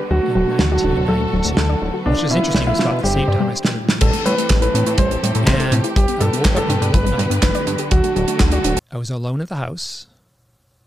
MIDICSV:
0, 0, Header, 1, 6, 480
1, 0, Start_track
1, 0, Key_signature, 0, "minor"
1, 0, Tempo, 487805
1, 107, Time_signature, 4, 2, 24, 8
1, 8652, End_track
2, 0, Start_track
2, 0, Title_t, "Grand piano"
2, 0, Program_c, 0, 0
2, 106, Note_on_c, 0, 66, 95
2, 296, Note_off_c, 0, 66, 0
2, 346, Note_on_c, 0, 66, 84
2, 630, Note_off_c, 0, 66, 0
2, 706, Note_on_c, 0, 66, 88
2, 990, Note_off_c, 0, 66, 0
2, 1064, Note_on_c, 0, 69, 89
2, 1444, Note_off_c, 0, 69, 0
2, 1546, Note_on_c, 0, 69, 81
2, 1925, Note_off_c, 0, 69, 0
2, 2025, Note_on_c, 0, 62, 94
2, 2215, Note_off_c, 0, 62, 0
2, 2267, Note_on_c, 0, 64, 87
2, 2550, Note_off_c, 0, 64, 0
2, 2626, Note_on_c, 0, 64, 89
2, 2910, Note_off_c, 0, 64, 0
2, 2986, Note_on_c, 0, 67, 88
2, 3364, Note_off_c, 0, 67, 0
2, 3947, Note_on_c, 0, 69, 97
2, 4136, Note_off_c, 0, 69, 0
2, 4188, Note_on_c, 0, 71, 96
2, 4471, Note_off_c, 0, 71, 0
2, 4547, Note_on_c, 0, 71, 92
2, 4831, Note_off_c, 0, 71, 0
2, 4906, Note_on_c, 0, 72, 95
2, 5285, Note_off_c, 0, 72, 0
2, 5388, Note_on_c, 0, 72, 90
2, 5766, Note_off_c, 0, 72, 0
2, 5867, Note_on_c, 0, 67, 99
2, 6056, Note_off_c, 0, 67, 0
2, 6105, Note_on_c, 0, 69, 97
2, 6390, Note_off_c, 0, 69, 0
2, 6466, Note_on_c, 0, 69, 103
2, 6750, Note_off_c, 0, 69, 0
2, 6827, Note_on_c, 0, 71, 95
2, 7205, Note_off_c, 0, 71, 0
2, 7307, Note_on_c, 0, 71, 86
2, 7685, Note_off_c, 0, 71, 0
2, 7787, Note_on_c, 0, 66, 104
2, 7976, Note_off_c, 0, 66, 0
2, 8026, Note_on_c, 0, 66, 95
2, 8310, Note_off_c, 0, 66, 0
2, 8387, Note_on_c, 0, 66, 95
2, 8652, Note_off_c, 0, 66, 0
2, 8652, End_track
3, 0, Start_track
3, 0, Title_t, "Synth arpeggio sound"
3, 0, Program_c, 1, 84
3, 107, Note_on_c, 1, 54, 92
3, 183, Note_off_c, 1, 54, 0
3, 226, Note_on_c, 1, 57, 72
3, 272, Note_off_c, 1, 57, 0
3, 346, Note_on_c, 1, 54, 95
3, 392, Note_off_c, 1, 54, 0
3, 467, Note_on_c, 1, 57, 73
3, 543, Note_off_c, 1, 57, 0
3, 587, Note_on_c, 1, 69, 78
3, 663, Note_off_c, 1, 69, 0
3, 707, Note_on_c, 1, 74, 97
3, 783, Note_off_c, 1, 74, 0
3, 827, Note_on_c, 1, 62, 104
3, 941, Note_off_c, 1, 62, 0
3, 946, Note_on_c, 1, 66, 76
3, 1023, Note_off_c, 1, 66, 0
3, 1067, Note_on_c, 1, 54, 104
3, 1143, Note_off_c, 1, 54, 0
3, 1187, Note_on_c, 1, 57, 72
3, 1232, Note_off_c, 1, 57, 0
3, 1308, Note_on_c, 1, 54, 93
3, 1353, Note_off_c, 1, 54, 0
3, 1428, Note_on_c, 1, 57, 81
3, 1503, Note_off_c, 1, 57, 0
3, 1547, Note_on_c, 1, 69, 81
3, 1623, Note_off_c, 1, 69, 0
3, 1667, Note_on_c, 1, 74, 101
3, 1743, Note_off_c, 1, 74, 0
3, 1786, Note_on_c, 1, 62, 93
3, 1900, Note_off_c, 1, 62, 0
3, 1906, Note_on_c, 1, 66, 76
3, 1982, Note_off_c, 1, 66, 0
3, 2026, Note_on_c, 1, 59, 98
3, 2102, Note_off_c, 1, 59, 0
3, 2147, Note_on_c, 1, 62, 73
3, 2193, Note_off_c, 1, 62, 0
3, 2266, Note_on_c, 1, 59, 91
3, 2312, Note_off_c, 1, 59, 0
3, 2386, Note_on_c, 1, 62, 75
3, 2462, Note_off_c, 1, 62, 0
3, 2506, Note_on_c, 1, 74, 79
3, 2582, Note_off_c, 1, 74, 0
3, 2625, Note_on_c, 1, 77, 92
3, 2702, Note_off_c, 1, 77, 0
3, 2745, Note_on_c, 1, 65, 99
3, 2860, Note_off_c, 1, 65, 0
3, 2866, Note_on_c, 1, 71, 76
3, 2943, Note_off_c, 1, 71, 0
3, 2986, Note_on_c, 1, 55, 100
3, 3062, Note_off_c, 1, 55, 0
3, 3106, Note_on_c, 1, 60, 72
3, 3152, Note_off_c, 1, 60, 0
3, 3227, Note_on_c, 1, 74, 77
3, 3341, Note_off_c, 1, 74, 0
3, 3346, Note_on_c, 1, 55, 102
3, 3422, Note_off_c, 1, 55, 0
3, 3945, Note_on_c, 1, 55, 99
3, 4022, Note_off_c, 1, 55, 0
3, 4067, Note_on_c, 1, 57, 76
3, 4112, Note_off_c, 1, 57, 0
3, 4186, Note_on_c, 1, 55, 104
3, 4232, Note_off_c, 1, 55, 0
3, 4306, Note_on_c, 1, 57, 76
3, 4383, Note_off_c, 1, 57, 0
3, 4426, Note_on_c, 1, 67, 85
3, 4502, Note_off_c, 1, 67, 0
3, 4546, Note_on_c, 1, 69, 99
3, 4623, Note_off_c, 1, 69, 0
3, 4665, Note_on_c, 1, 60, 106
3, 4780, Note_off_c, 1, 60, 0
3, 4786, Note_on_c, 1, 64, 78
3, 4862, Note_off_c, 1, 64, 0
3, 4906, Note_on_c, 1, 55, 105
3, 4982, Note_off_c, 1, 55, 0
3, 5026, Note_on_c, 1, 57, 82
3, 5072, Note_off_c, 1, 57, 0
3, 5146, Note_on_c, 1, 55, 102
3, 5192, Note_off_c, 1, 55, 0
3, 5266, Note_on_c, 1, 57, 80
3, 5342, Note_off_c, 1, 57, 0
3, 5386, Note_on_c, 1, 67, 84
3, 5462, Note_off_c, 1, 67, 0
3, 5507, Note_on_c, 1, 69, 105
3, 5583, Note_off_c, 1, 69, 0
3, 5628, Note_on_c, 1, 60, 99
3, 5741, Note_off_c, 1, 60, 0
3, 5748, Note_on_c, 1, 64, 82
3, 5823, Note_off_c, 1, 64, 0
3, 5867, Note_on_c, 1, 55, 102
3, 5943, Note_off_c, 1, 55, 0
3, 5988, Note_on_c, 1, 59, 79
3, 6033, Note_off_c, 1, 59, 0
3, 6108, Note_on_c, 1, 55, 98
3, 6153, Note_off_c, 1, 55, 0
3, 6228, Note_on_c, 1, 59, 77
3, 6304, Note_off_c, 1, 59, 0
3, 6347, Note_on_c, 1, 71, 85
3, 6423, Note_off_c, 1, 71, 0
3, 6467, Note_on_c, 1, 74, 100
3, 6543, Note_off_c, 1, 74, 0
3, 6588, Note_on_c, 1, 62, 104
3, 6701, Note_off_c, 1, 62, 0
3, 6707, Note_on_c, 1, 67, 78
3, 6783, Note_off_c, 1, 67, 0
3, 6827, Note_on_c, 1, 55, 108
3, 6903, Note_off_c, 1, 55, 0
3, 6947, Note_on_c, 1, 59, 79
3, 6992, Note_off_c, 1, 59, 0
3, 7067, Note_on_c, 1, 55, 106
3, 7112, Note_off_c, 1, 55, 0
3, 7187, Note_on_c, 1, 59, 81
3, 7263, Note_off_c, 1, 59, 0
3, 7307, Note_on_c, 1, 71, 84
3, 7383, Note_off_c, 1, 71, 0
3, 7427, Note_on_c, 1, 74, 105
3, 7503, Note_off_c, 1, 74, 0
3, 7547, Note_on_c, 1, 62, 98
3, 7661, Note_off_c, 1, 62, 0
3, 7667, Note_on_c, 1, 67, 76
3, 7743, Note_off_c, 1, 67, 0
3, 7787, Note_on_c, 1, 54, 97
3, 7863, Note_off_c, 1, 54, 0
3, 7907, Note_on_c, 1, 57, 76
3, 7953, Note_off_c, 1, 57, 0
3, 8026, Note_on_c, 1, 54, 104
3, 8072, Note_off_c, 1, 54, 0
3, 8146, Note_on_c, 1, 57, 78
3, 8223, Note_off_c, 1, 57, 0
3, 8267, Note_on_c, 1, 69, 81
3, 8343, Note_off_c, 1, 69, 0
3, 8387, Note_on_c, 1, 74, 98
3, 8463, Note_off_c, 1, 74, 0
3, 8506, Note_on_c, 1, 62, 108
3, 8620, Note_off_c, 1, 62, 0
3, 8652, End_track
4, 0, Start_track
4, 0, Title_t, "String section"
4, 0, Program_c, 2, 48
4, 0, Note_on_c, 2, 50, 71
4, 107, Note_on_c, 2, 54, 69
4, 107, Note_on_c, 2, 57, 68
4, 108, Note_on_c, 2, 66, 67
4, 108, Note_on_c, 2, 69, 84
4, 1989, Note_off_c, 2, 50, 0
4, 2008, Note_off_c, 2, 54, 0
4, 2008, Note_off_c, 2, 57, 0
4, 2008, Note_off_c, 2, 66, 0
4, 2008, Note_off_c, 2, 69, 0
4, 2025, Note_on_c, 2, 53, 63
4, 2025, Note_on_c, 2, 59, 68
4, 2025, Note_on_c, 2, 71, 79
4, 2026, Note_on_c, 2, 50, 74
4, 2026, Note_on_c, 2, 65, 66
4, 2974, Note_off_c, 2, 50, 0
4, 2976, Note_off_c, 2, 53, 0
4, 2977, Note_off_c, 2, 59, 0
4, 2977, Note_off_c, 2, 65, 0
4, 2977, Note_off_c, 2, 71, 0
4, 2986, Note_on_c, 2, 50, 64
4, 2986, Note_on_c, 2, 55, 61
4, 2986, Note_on_c, 2, 60, 65
4, 2986, Note_on_c, 2, 67, 60
4, 2986, Note_on_c, 2, 72, 75
4, 3462, Note_off_c, 2, 50, 0
4, 3462, Note_off_c, 2, 55, 0
4, 3462, Note_off_c, 2, 60, 0
4, 3462, Note_off_c, 2, 67, 0
4, 3462, Note_off_c, 2, 72, 0
4, 3946, Note_on_c, 2, 57, 72
4, 3946, Note_on_c, 2, 60, 73
4, 3946, Note_on_c, 2, 67, 72
4, 3946, Note_on_c, 2, 69, 86
4, 3947, Note_on_c, 2, 52, 79
4, 5847, Note_off_c, 2, 60, 0
4, 5848, Note_off_c, 2, 52, 0
4, 5848, Note_off_c, 2, 57, 0
4, 5848, Note_off_c, 2, 69, 0
4, 5867, Note_on_c, 2, 50, 82
4, 5867, Note_on_c, 2, 55, 74
4, 5867, Note_on_c, 2, 59, 70
4, 5867, Note_on_c, 2, 71, 90
4, 7748, Note_off_c, 2, 67, 0
4, 7768, Note_off_c, 2, 55, 0
4, 7768, Note_off_c, 2, 59, 0
4, 7768, Note_off_c, 2, 71, 0
4, 7787, Note_on_c, 2, 54, 75
4, 7787, Note_on_c, 2, 57, 77
4, 7787, Note_on_c, 2, 66, 75
4, 7787, Note_on_c, 2, 69, 89
4, 8652, Note_off_c, 2, 50, 0
4, 8652, Note_off_c, 2, 54, 0
4, 8652, Note_off_c, 2, 57, 0
4, 8652, Note_off_c, 2, 66, 0
4, 8652, Note_off_c, 2, 69, 0
4, 8652, End_track
5, 0, Start_track
5, 0, Title_t, "Analog synth bass"
5, 0, Program_c, 3, 38
5, 107, Note_on_c, 3, 38, 94
5, 199, Note_off_c, 3, 38, 0
5, 346, Note_on_c, 3, 26, 94
5, 439, Note_off_c, 3, 26, 0
5, 587, Note_on_c, 3, 38, 83
5, 770, Note_off_c, 3, 38, 0
5, 826, Note_on_c, 3, 26, 75
5, 918, Note_off_c, 3, 26, 0
5, 946, Note_on_c, 3, 26, 77
5, 1038, Note_off_c, 3, 26, 0
5, 1065, Note_on_c, 3, 38, 78
5, 1250, Note_off_c, 3, 38, 0
5, 1305, Note_on_c, 3, 26, 77
5, 1398, Note_off_c, 3, 26, 0
5, 1426, Note_on_c, 3, 26, 76
5, 1518, Note_off_c, 3, 26, 0
5, 1546, Note_on_c, 3, 38, 94
5, 1730, Note_off_c, 3, 38, 0
5, 1786, Note_on_c, 3, 26, 84
5, 1878, Note_off_c, 3, 26, 0
5, 2027, Note_on_c, 3, 35, 92
5, 2119, Note_off_c, 3, 35, 0
5, 2267, Note_on_c, 3, 47, 89
5, 2359, Note_off_c, 3, 47, 0
5, 2506, Note_on_c, 3, 35, 82
5, 2690, Note_off_c, 3, 35, 0
5, 2746, Note_on_c, 3, 47, 76
5, 2838, Note_off_c, 3, 47, 0
5, 2867, Note_on_c, 3, 47, 76
5, 2959, Note_off_c, 3, 47, 0
5, 2986, Note_on_c, 3, 31, 79
5, 3170, Note_off_c, 3, 31, 0
5, 3227, Note_on_c, 3, 43, 75
5, 3319, Note_off_c, 3, 43, 0
5, 3347, Note_on_c, 3, 43, 73
5, 3439, Note_off_c, 3, 43, 0
5, 3952, Note_on_c, 3, 33, 94
5, 4041, Note_off_c, 3, 33, 0
5, 4188, Note_on_c, 3, 45, 100
5, 4279, Note_off_c, 3, 45, 0
5, 4430, Note_on_c, 3, 33, 87
5, 4612, Note_off_c, 3, 33, 0
5, 4668, Note_on_c, 3, 45, 80
5, 4759, Note_off_c, 3, 45, 0
5, 4788, Note_on_c, 3, 45, 80
5, 4879, Note_off_c, 3, 45, 0
5, 4901, Note_on_c, 3, 33, 84
5, 5088, Note_off_c, 3, 33, 0
5, 5148, Note_on_c, 3, 45, 81
5, 5239, Note_off_c, 3, 45, 0
5, 5267, Note_on_c, 3, 45, 82
5, 5359, Note_off_c, 3, 45, 0
5, 5385, Note_on_c, 3, 33, 98
5, 5478, Note_off_c, 3, 33, 0
5, 5626, Note_on_c, 3, 45, 97
5, 5718, Note_off_c, 3, 45, 0
5, 5867, Note_on_c, 3, 31, 97
5, 5959, Note_off_c, 3, 31, 0
5, 6107, Note_on_c, 3, 43, 95
5, 6199, Note_off_c, 3, 43, 0
5, 6347, Note_on_c, 3, 31, 88
5, 6530, Note_off_c, 3, 31, 0
5, 6587, Note_on_c, 3, 43, 85
5, 6679, Note_off_c, 3, 43, 0
5, 6707, Note_on_c, 3, 43, 79
5, 6799, Note_off_c, 3, 43, 0
5, 6829, Note_on_c, 3, 31, 82
5, 7011, Note_off_c, 3, 31, 0
5, 7066, Note_on_c, 3, 43, 82
5, 7158, Note_off_c, 3, 43, 0
5, 7187, Note_on_c, 3, 43, 80
5, 7279, Note_off_c, 3, 43, 0
5, 7309, Note_on_c, 3, 31, 92
5, 7400, Note_off_c, 3, 31, 0
5, 7547, Note_on_c, 3, 43, 97
5, 7639, Note_off_c, 3, 43, 0
5, 7790, Note_on_c, 3, 38, 99
5, 7880, Note_off_c, 3, 38, 0
5, 8027, Note_on_c, 3, 26, 100
5, 8119, Note_off_c, 3, 26, 0
5, 8269, Note_on_c, 3, 38, 86
5, 8451, Note_off_c, 3, 38, 0
5, 8506, Note_on_c, 3, 26, 81
5, 8598, Note_off_c, 3, 26, 0
5, 8652, End_track
6, 0, Start_track
6, 0, Title_t, "Drums"
6, 580, Note_on_c, 9, 38, 109
6, 679, Note_off_c, 9, 38, 0
6, 1544, Note_on_c, 9, 38, 101
6, 1643, Note_off_c, 9, 38, 0
6, 2504, Note_on_c, 9, 38, 106
6, 2603, Note_off_c, 9, 38, 0
6, 2749, Note_on_c, 9, 38, 58
6, 2847, Note_off_c, 9, 38, 0
6, 3588, Note_on_c, 9, 38, 68
6, 3686, Note_off_c, 9, 38, 0
6, 3824, Note_on_c, 9, 38, 81
6, 3922, Note_off_c, 9, 38, 0
6, 3943, Note_on_c, 9, 49, 104
6, 3947, Note_on_c, 9, 42, 113
6, 3952, Note_on_c, 9, 36, 119
6, 4041, Note_off_c, 9, 49, 0
6, 4045, Note_off_c, 9, 42, 0
6, 4050, Note_off_c, 9, 36, 0
6, 4067, Note_on_c, 9, 42, 64
6, 4166, Note_off_c, 9, 42, 0
6, 4191, Note_on_c, 9, 42, 61
6, 4289, Note_off_c, 9, 42, 0
6, 4313, Note_on_c, 9, 42, 59
6, 4411, Note_off_c, 9, 42, 0
6, 4420, Note_on_c, 9, 42, 93
6, 4429, Note_on_c, 9, 39, 97
6, 4430, Note_on_c, 9, 36, 104
6, 4431, Note_on_c, 9, 38, 118
6, 4519, Note_off_c, 9, 42, 0
6, 4527, Note_off_c, 9, 39, 0
6, 4528, Note_off_c, 9, 36, 0
6, 4530, Note_off_c, 9, 38, 0
6, 4547, Note_on_c, 9, 42, 66
6, 4645, Note_off_c, 9, 42, 0
6, 4674, Note_on_c, 9, 42, 81
6, 4772, Note_off_c, 9, 42, 0
6, 4786, Note_on_c, 9, 42, 53
6, 4884, Note_off_c, 9, 42, 0
6, 4897, Note_on_c, 9, 42, 104
6, 4902, Note_on_c, 9, 36, 117
6, 4995, Note_off_c, 9, 42, 0
6, 5000, Note_off_c, 9, 36, 0
6, 5029, Note_on_c, 9, 42, 55
6, 5127, Note_off_c, 9, 42, 0
6, 5152, Note_on_c, 9, 42, 82
6, 5251, Note_off_c, 9, 42, 0
6, 5262, Note_on_c, 9, 42, 52
6, 5361, Note_off_c, 9, 42, 0
6, 5385, Note_on_c, 9, 36, 106
6, 5386, Note_on_c, 9, 39, 108
6, 5387, Note_on_c, 9, 38, 122
6, 5392, Note_on_c, 9, 42, 93
6, 5484, Note_off_c, 9, 36, 0
6, 5484, Note_off_c, 9, 39, 0
6, 5485, Note_off_c, 9, 38, 0
6, 5490, Note_off_c, 9, 42, 0
6, 5508, Note_on_c, 9, 42, 57
6, 5607, Note_off_c, 9, 42, 0
6, 5627, Note_on_c, 9, 42, 75
6, 5725, Note_off_c, 9, 42, 0
6, 5746, Note_on_c, 9, 42, 51
6, 5844, Note_off_c, 9, 42, 0
6, 5867, Note_on_c, 9, 36, 127
6, 5874, Note_on_c, 9, 42, 112
6, 5966, Note_off_c, 9, 36, 0
6, 5973, Note_off_c, 9, 42, 0
6, 5983, Note_on_c, 9, 42, 58
6, 6081, Note_off_c, 9, 42, 0
6, 6106, Note_on_c, 9, 42, 57
6, 6205, Note_off_c, 9, 42, 0
6, 6232, Note_on_c, 9, 42, 56
6, 6331, Note_off_c, 9, 42, 0
6, 6344, Note_on_c, 9, 39, 119
6, 6347, Note_on_c, 9, 36, 115
6, 6347, Note_on_c, 9, 42, 98
6, 6352, Note_on_c, 9, 38, 121
6, 6443, Note_off_c, 9, 39, 0
6, 6445, Note_off_c, 9, 36, 0
6, 6445, Note_off_c, 9, 42, 0
6, 6451, Note_off_c, 9, 38, 0
6, 6459, Note_on_c, 9, 42, 62
6, 6557, Note_off_c, 9, 42, 0
6, 6590, Note_on_c, 9, 42, 79
6, 6689, Note_off_c, 9, 42, 0
6, 6711, Note_on_c, 9, 42, 52
6, 6810, Note_off_c, 9, 42, 0
6, 6829, Note_on_c, 9, 36, 120
6, 6829, Note_on_c, 9, 42, 94
6, 6927, Note_off_c, 9, 42, 0
6, 6928, Note_off_c, 9, 36, 0
6, 6952, Note_on_c, 9, 42, 52
6, 7050, Note_off_c, 9, 42, 0
6, 7076, Note_on_c, 9, 42, 72
6, 7174, Note_off_c, 9, 42, 0
6, 7195, Note_on_c, 9, 42, 56
6, 7293, Note_off_c, 9, 42, 0
6, 7302, Note_on_c, 9, 42, 103
6, 7307, Note_on_c, 9, 38, 120
6, 7307, Note_on_c, 9, 39, 96
6, 7309, Note_on_c, 9, 36, 108
6, 7400, Note_off_c, 9, 42, 0
6, 7405, Note_off_c, 9, 38, 0
6, 7406, Note_off_c, 9, 39, 0
6, 7407, Note_off_c, 9, 36, 0
6, 7426, Note_on_c, 9, 42, 54
6, 7524, Note_off_c, 9, 42, 0
6, 7546, Note_on_c, 9, 42, 74
6, 7645, Note_off_c, 9, 42, 0
6, 7659, Note_on_c, 9, 42, 50
6, 7757, Note_off_c, 9, 42, 0
6, 7784, Note_on_c, 9, 42, 93
6, 7790, Note_on_c, 9, 36, 127
6, 7883, Note_off_c, 9, 42, 0
6, 7888, Note_off_c, 9, 36, 0
6, 7910, Note_on_c, 9, 42, 54
6, 8008, Note_off_c, 9, 42, 0
6, 8031, Note_on_c, 9, 42, 49
6, 8129, Note_off_c, 9, 42, 0
6, 8145, Note_on_c, 9, 42, 56
6, 8243, Note_off_c, 9, 42, 0
6, 8262, Note_on_c, 9, 38, 114
6, 8265, Note_on_c, 9, 39, 100
6, 8266, Note_on_c, 9, 42, 101
6, 8270, Note_on_c, 9, 36, 123
6, 8361, Note_off_c, 9, 38, 0
6, 8363, Note_off_c, 9, 39, 0
6, 8365, Note_off_c, 9, 42, 0
6, 8368, Note_off_c, 9, 36, 0
6, 8379, Note_on_c, 9, 42, 56
6, 8477, Note_off_c, 9, 42, 0
6, 8505, Note_on_c, 9, 42, 84
6, 8603, Note_off_c, 9, 42, 0
6, 8652, End_track
0, 0, End_of_file